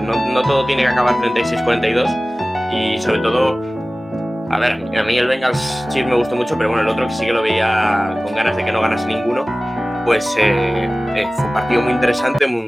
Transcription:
Already playing: C#2 A3 C#4 E4 G#5
0.13 A3 C#4 E4 A5
0.44 D2 B5
0.77 A3 B3 F#4
0.90 A5
1.08 A3 B3 F#4 B5
1.40 E2 E5
1.56 F#5
1.73 G#3 B3 E4
2.05 G#3 B3 E4 G#5
2.39 F#2 A5
2.55 F#5
2.72 F#3 A3 C#4
3.05 E2 F#3 G#3 C#4 B4
3.38 A2 A4
3.75 E3 A3 C#4
4.12 E3 A3 C#4
4.47 E2
4.81 E3 A3 C#4
5.53 D2 A5
5.70 F#5
5.87 A3 D4 G5
6.04 F#5
6.21 D5
6.36 A5
6.52 E2 A5
6.69 G5
6.85 A3 C#4 A5
7.02 G5
7.19 C#5
7.35 A5
7.50 F#2 A5
7.68 F#5
7.83 A3 D4 G5
7.99 F#5
8.16 D5
8.33 A5
8.47 F#2 D5
8.62 F#5
8.80 A3 D4 G5
8.96 F#5
9.13 D5
9.30 A5
9.47 B1 B5
9.61 F#5
9.76 B3 D4 G5
9.95 F#5
10.10 D5
10.26 B5
10.41 C#2 A#5
10.57 F#5
10.74 A#3 G5
10.90 F#5
11.07 E5
11.24 A#5
11.38 D2 B5
11.55 F#5
11.69 B3 D4 G5
11.86 F#5
12.04 D5
12.18 B5
12.34 D2 D5

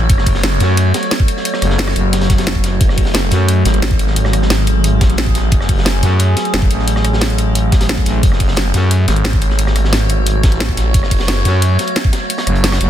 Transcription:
Already playing: F#3 A3 C#5
0.09 F#1, kick, closed hi-hat
0.18 cross-stick, snare
0.26 kick, closed hi-hat, open hi-hat
0.34 snare
0.43 snare, closed hi-hat
0.60 F#2, snare, closed hi-hat
0.77 closed hi-hat
0.94 snare, closed hi-hat
1.03 closed hi-hat
1.11 snare, closed hi-hat
1.20 kick
1.28 closed hi-hat
1.37 snare
1.45 closed hi-hat
1.53 cross-stick, snare
1.62 F#1, cross-stick, closed hi-hat
1.70 snare
1.78 snare, closed hi-hat
1.88 cross-stick, snare
1.96 F#1, closed hi-hat
2.13 snare, closed hi-hat
2.21 snare, closed hi-hat
2.30 kick, snare, closed hi-hat
2.38 snare, closed hi-hat
2.47 snare, closed hi-hat
2.55 kick
2.63 snare, closed hi-hat
2.81 F#1 G#4, kick, closed hi-hat
2.89 cross-stick, snare
2.98 kick, closed hi-hat, open hi-hat
3.06 snare
3.14 snare, closed hi-hat
3.31 F#2, snare, closed hi-hat
3.48 closed hi-hat
3.65 G#1, snare, closed hi-hat
3.74 closed hi-hat
3.82 snare, closed hi-hat
3.91 kick
3.99 closed hi-hat
4.07 snare
4.16 closed hi-hat
4.25 cross-stick, snare
4.33 cross-stick, closed hi-hat
4.42 snare
4.50 snare, closed hi-hat
4.67 closed hi-hat
4.84 closed hi-hat
5.01 A1, kick, snare, closed hi-hat
5.10 closed hi-hat
5.18 snare, closed hi-hat
5.27 kick
5.35 A1, snare, closed hi-hat
5.52 F#1, kick, closed hi-hat
5.61 cross-stick, snare
5.69 kick, closed hi-hat, open hi-hat
5.78 snare
5.85 snare, closed hi-hat
6.03 F#2, snare, closed hi-hat
6.19 closed hi-hat
6.37 snare, closed hi-hat
6.45 closed hi-hat
6.54 F#1, snare, closed hi-hat
6.62 kick
6.70 A1, closed hi-hat
6.79 snare
6.88 closed hi-hat
6.96 cross-stick, snare
7.04 cross-stick, closed hi-hat
7.13 snare
7.21 snare, closed hi-hat
7.30 closed hi-hat
7.38 closed hi-hat
7.55 closed hi-hat
7.72 kick, snare, closed hi-hat
7.81 snare, closed hi-hat
7.89 snare, closed hi-hat
7.98 kick, closed hi-hat
8.06 A1, snare, closed hi-hat
8.23 F#1 C#5, kick, closed hi-hat
8.32 cross-stick, snare
8.40 kick, closed hi-hat, open hi-hat
8.48 snare
8.56 snare, closed hi-hat
8.74 F#2, snare, closed hi-hat
8.91 closed hi-hat
9.08 G#1, snare, closed hi-hat
9.16 closed hi-hat
9.24 snare, closed hi-hat
9.33 kick
9.41 closed hi-hat
9.50 snare
9.58 closed hi-hat
9.67 cross-stick, snare
9.76 cross-stick, closed hi-hat
9.84 snare
9.93 snare, closed hi-hat
10.09 closed hi-hat
10.26 closed hi-hat
10.43 A1, kick, snare, closed hi-hat
10.52 closed hi-hat
10.60 snare, closed hi-hat
10.69 kick
10.77 A1, snare, closed hi-hat
10.94 F#1, kick, closed hi-hat
11.03 cross-stick, snare
11.11 kick, closed hi-hat, open hi-hat
11.19 snare
11.28 snare, closed hi-hat
11.45 F#2, snare, closed hi-hat
11.62 closed hi-hat
11.79 snare, closed hi-hat
11.88 closed hi-hat
11.96 snare, closed hi-hat
12.04 kick
12.13 snare, closed hi-hat
12.30 closed hi-hat
12.38 cross-stick, snare, closed hi-hat
12.47 F#1, cross-stick, closed hi-hat
12.56 closed hi-hat
12.64 snare, closed hi-hat
12.72 cross-stick, snare, closed hi-hat
12.81 F#1, closed hi-hat

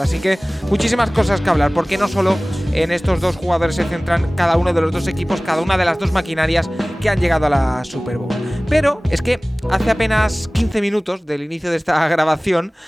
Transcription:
0.04 G3 B3 D4 F#4 B4, kick, closed hi-hat
0.42 D2, closed hi-hat
0.61 D2 G3 B3 D4 F#4 D5
0.79 snare, closed hi-hat
1.00 D2
1.16 G1 G3 B3 D4 F#4 B4, kick, snare, closed hi-hat
1.54 G1 G3 B3 D4 F#4 A4, kick, closed hi-hat
1.92 G3 B3 D4 F#4 B4, closed hi-hat
2.12 G2
2.30 D4, snare, closed hi-hat
2.49 G1 G3 B3 D4 F#4 B4
2.67 D2, kick, closed hi-hat
3.04 F#1 F#3 A#3 C#4 E4 G#4, kick, closed hi-hat
3.42 E2, closed hi-hat
3.62 C#2 F#3 A#3 C#4 E4 A#4
3.80 snare, closed hi-hat
4.00 E1
4.17 F#1 F#3 A#3 C#4 E4 G#4, kick, closed hi-hat
4.54 F#2 F#3 A#3 C#4 E4 F#4, kick, closed hi-hat
4.92 C#2 F#3 A#3 C#4 E4 G#4, closed hi-hat
5.12 F#1
5.30 F#4, snare, closed hi-hat
5.49 F#3 A#3 C#4 E4 F#4 G#4
5.67 F#2, kick, closed hi-hat
5.87 G#4
6.04 F#3 G#3 B3 D#4 G#4, kick, closed hi-hat
6.43 B1, closed hi-hat
6.62 F#2 F#3 G#3 B3 D#4 B4
6.79 snare, closed hi-hat
7.00 G#1
7.17 B1 F#3 G#3 B3 D#4 G#4, kick, snare, closed hi-hat
7.55 B1 F#3 G#3 B3 D#4 F#4, kick, closed hi-hat
7.92 F#3 G#3 B3 D#4 F#4 G#4, closed hi-hat
8.13 B2
8.30 snare, closed hi-hat
8.50 B1 F#3 G#3 B3 D#4 G#4
8.68 G#1, kick, closed hi-hat
9.05 E1 F#3 B3 D#4 E4 G#4, kick, closed hi-hat
9.42 B1, closed hi-hat
9.62 B1 F#3 B3 D#4 E4 B4
9.80 snare, closed hi-hat
10.00 B1
10.17 E1 F#3 B3 D#4 E4 G#4, kick, closed hi-hat
10.54 E2 F#3 B3 D#4 E4 F#4, kick, closed hi-hat

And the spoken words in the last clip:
Así que muchísimas cosas que hablar, porque no solo en estos dos jugadores se centran cada uno de los dos equipos, cada una de las dos maquinarias que han llegado a la Super Bowl. Pero es que hace apenas 15 minutos del inicio de esta grabación,